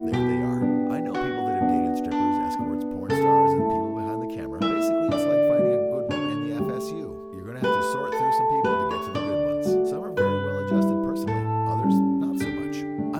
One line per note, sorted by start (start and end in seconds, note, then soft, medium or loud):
0.11 0.61 B2 medium
0.11 1.08 G4 medium
0.61 1.55 B3 soft
0.61 1.55 D4 soft
1.14 2.06 F#4 medium
1.60 2.55 B3 soft
1.60 2.55 D4 soft
2.11 2.56 D4 medium
2.59 3.05 B3 soft
2.59 3.05 D4 soft
3.08 3.58 C#3 medium
3.08 4.57 A4 medium
3.58 4.56 A3 soft
3.58 4.56 E4 soft
4.60 5.05 A3 soft
4.60 5.06 E4 soft
4.60 5.07 E5 medium
5.08 5.57 D3 medium
5.08 6.06 D5 medium
5.58 6.05 A3 soft
5.58 6.05 F#4 soft
6.09 6.58 D3 soft
6.09 7.58 C#5 medium
6.59 7.57 A3 soft
6.59 7.57 G4 soft
7.61 8.60 A3 soft
7.61 8.60 G4 soft
7.61 8.11 B4 medium
8.12 8.60 A4 soft
8.63 9.10 A3 soft
8.63 9.11 G4 soft
8.63 8.88 B4 medium
8.91 9.14 C#5 soft
9.14 9.64 D3 soft
9.14 10.13 D5 medium
9.65 10.13 A3 soft
9.65 10.13 F#4 soft
10.16 10.69 G2 soft
10.16 11.23 B4 medium
10.70 11.22 G3 soft
10.70 11.23 E4 soft
11.26 11.81 A2 soft
11.26 12.37 A4 soft
11.83 12.37 G3 soft
11.83 12.37 C#4 soft
12.40 12.96 D3 soft
12.40 13.18 G4 soft
12.98 13.18 A3 soft
12.98 13.18 D4 soft